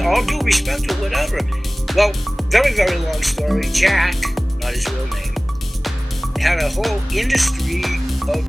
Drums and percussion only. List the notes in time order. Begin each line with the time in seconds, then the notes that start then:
0.04 closed hi-hat, shaker
0.16 open hi-hat
0.28 closed hi-hat, high woodblock, shaker
0.41 kick, closed hi-hat, shaker
0.53 closed hi-hat, shaker
0.65 open hi-hat
0.78 closed hi-hat, shaker
0.90 kick, clap, closed hi-hat, shaker
1.03 closed hi-hat, shaker
1.15 open hi-hat, high woodblock
1.27 closed hi-hat, shaker
1.40 kick, closed hi-hat, shaker
1.52 closed hi-hat, high woodblock, shaker
1.64 open hi-hat
1.77 closed hi-hat, shaker
1.89 kick, clap, closed hi-hat, shaker
2.02 closed hi-hat, shaker
2.14 open hi-hat
2.27 closed hi-hat, high woodblock, shaker
2.39 kick, closed hi-hat, shaker
2.52 closed hi-hat, shaker
2.64 open hi-hat
2.76 closed hi-hat, shaker
2.88 kick, clap, closed hi-hat, shaker
3.01 closed hi-hat, shaker
3.13 open hi-hat
3.26 closed hi-hat, shaker
3.38 kick, closed hi-hat, shaker
3.51 closed hi-hat, high woodblock, shaker
3.63 open hi-hat
3.75 closed hi-hat, shaker
3.87 kick, clap, closed hi-hat, shaker
4.00 closed hi-hat, shaker
4.12 open hi-hat
4.25 closed hi-hat, high woodblock, shaker
4.37 kick, closed hi-hat, shaker
4.50 closed hi-hat, shaker
4.62 open hi-hat
4.75 closed hi-hat, shaker
4.87 kick, clap, closed hi-hat, shaker
4.99 closed hi-hat, shaker
5.12 open hi-hat, high woodblock
5.24 closed hi-hat, shaker
5.36 kick, closed hi-hat, shaker
5.49 closed hi-hat, high woodblock, shaker
5.61 open hi-hat
5.74 closed hi-hat, shaker
5.86 kick, clap, closed hi-hat, shaker
5.99 closed hi-hat, shaker
6.11 open hi-hat
6.23 closed hi-hat, high woodblock, shaker
6.36 kick, closed hi-hat, shaker
6.48 closed hi-hat, shaker
6.60 open hi-hat
6.73 closed hi-hat, shaker
6.85 kick, clap, closed hi-hat, shaker
6.98 closed hi-hat, shaker
7.10 open hi-hat
7.22 closed hi-hat, shaker
7.35 kick, closed hi-hat, ride, shaker
7.47 closed hi-hat, high woodblock, shaker
7.60 open hi-hat
7.72 closed hi-hat, shaker
7.84 kick, clap, closed hi-hat, ride, shaker
7.97 closed hi-hat, shaker
8.09 open hi-hat
8.22 closed hi-hat, high woodblock, shaker
8.34 kick, closed hi-hat, ride, shaker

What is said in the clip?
all due respect or whatever. Well, very, very long story. Jack, not his real name, had a whole industry of